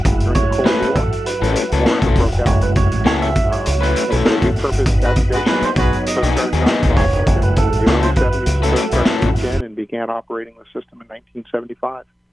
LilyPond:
<<
  \new Staff \with { instrumentName = "Tine electric piano" } { \time 4/4 \key fis \dorian \tempo 4 = 100 r8 cis''8 b'8 a'8 b'4 r4 | cis''16 b'16 cis''8 cis''16 e''8 cis''8 b'8 a'4 r16 | r4 b'16 bis'16 cis''8 dis''4. cis''8~ | cis''16 b'16 a'8 fis'16 bis'16 b'8. a'8 e'4~ e'16 | }
  \new Staff \with { instrumentName = "Tine electric piano" } { \time 4/4 \key fis \dorian <gis a e'>4. r2 r8 | <gis a e'>4. r2 r8 | r4. <fis b dis'>4. r4 | <gis a e'>8 r2. r8 | }
  \new Staff \with { instrumentName = "Horn section" } { \time 4/4 \key fis \dorian r1 | r1 | r16 <gis fis' b'>16 r16 <gis fis' b'>16 r8 <gis fis' b'>8 r2 | r1 | }
  \new Staff \with { instrumentName = "Tonewheel organ" } { \time 4/4 \key fis \dorian <fis e' fis'>1~ | <fis e' fis'>1 | <b dis' fis'>1 | <fis e' fis'>1 | }
  \new Staff \with { instrumentName = "Overdriven electric guitar" } { \time 4/4 \key fis \dorian r4 <a cis' e' a'>16 r4 <a cis' e' a'>16 r16 <a cis' e' a'>16 <a cis' e' a'>16 <a cis' e' a'>16 r8 | r4 <a cis' e' a'>16 r4 <a cis' e' b'>16 r16 <a cis' e' b'>16 <a cis' e' a'>16 r8. | r4 <fis b dis' gis'>16 r4 <fis b dis' gis'>16 r16 <fis b dis' gis'>16 <fis b dis' gis'>16 <fis b dis' gis'>16 r8 | r4 <a cis' e' a'>16 r4 <a cis' e' b'>16 r16 <a cis' e' b'>16 <a cis' e' a'>16 r8. | }
  \new Staff \with { instrumentName = "Fingered electric bass" } { \clef bass \time 4/4 \key fis \dorian fis,,8 r4 a,,16 r8 a,,16 r16 cis,16 r16 b,,16 e,,16 eis,,16 | fis,,8. a,,16 cis,8 r8 cis,8 r16 b,,16 r16 a,,16 r16 g,,16 | gis,,8 r4 b,,16 r8 b,,16 r16 dis,16 r16 cis,16 e,,16 eis,,16 | fis,,8. a,,16 cis,8 r8 cis,8 r16 b,,16 r16 a,,16 r16 eis,,16 | }
  \new DrumStaff \with { instrumentName = "Drums" } \drummode { \time 4/4 <hh bd>16 hh16 <hh bd>16 hh16 sn16 hh16 <hh bd>16 hh16 hh16 hh16 hh16 hh16 sn16 <hh bd>16 <hho bd sn>16 hh16 | <hh bd>16 hh16 <hh bd>16 hh16 sn16 hh16 <hh bd>16 hh16 hh16 hh16 hh16 hh16 sn16 <hh bd>16 <hho sn>16 hh16 | <hh bd>16 hh16 <hh bd>16 hh16 sn16 hh16 <hh bd>16 hh16 hh16 hh16 hh16 hh16 sn16 <hh bd>16 <hho bd sn>16 hh16 | <hh bd>16 hh16 <hh bd>16 hh16 sn16 hh16 <hh bd>16 hh16 hh16 hh16 hh16 hh16 sn16 <hh bd>16 <hho sn>16 hh16 | }
>>